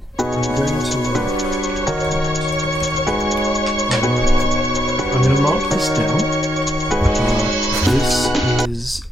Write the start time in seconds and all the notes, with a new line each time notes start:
0.19 B2 D#4 F#4 G#4 B4 C#5 C#6, shaker
0.32 snare, shaker
0.43 shaker
0.56 shaker
0.67 shaker
0.80 shaker
0.91 snare, shaker
1.04 snare, shaker
1.15 G3 D4 F#4 G4 B4, shaker
1.28 shaker
1.39 shaker
1.52 shaker
1.63 shaker
1.76 shaker
1.87 D#3 D#4 F#4 A#4 C#5, shaker
2.00 shaker
2.11 shaker
2.24 snare, shaker
2.35 shaker
2.48 shaker
2.59 shaker
2.72 shaker
2.83 shaker
2.96 shaker
3.07 G#3 D#4 F#4 G#4 B4, shaker
3.19 snare, shaker
3.31 shaker
3.44 shaker
3.55 shaker
3.68 shaker
3.79 shaker
3.92 snare, shaker
4.03 B2 D#4 F#4 G#4 B4, shaker
4.16 snare, shaker
4.27 shaker
4.40 shaker
4.51 shaker
4.64 shaker
4.75 snare, shaker
4.87 snare, shaker
4.99 G3 D4 F#4 G4 B4, shaker
5.12 shaker
5.23 shaker
5.36 shaker
5.47 shaker
5.60 shaker
5.71 D#3 D#4 F#4 A#4 C#5, shaker
5.84 shaker
5.95 shaker
6.08 snare, shaker
6.19 shaker
6.32 shaker
6.43 shaker
6.56 shaker
6.66 shaker
6.80 shaker
6.91 G#3 D#4 F#4 G#4 B4, reverse cymbal, shaker
7.04 snare, shaker
7.15 shaker
7.28 shaker
7.38 shaker
7.52 shaker
7.63 shaker
7.75 snare, shaker
7.87 B2 D#4 F#4 G#4 B4 F#5 F#6, snare, closed hi-hat, tambourine, shaker
8.00 closed hi-hat, tambourine, shaker
8.10 open hi-hat, tambourine, shaker
8.23 B2 D#4 F#4 G#4 B4, closed hi-hat, tambourine, shaker
8.35 snare, closed hi-hat, tambourine, shaker
8.48 tambourine, shaker
8.59 D#4 F#4 G#4 B4, open hi-hat, tambourine, shaker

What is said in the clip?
I'm going to mark. Right. I'm. g- I'm going to mark this down. Uh, this is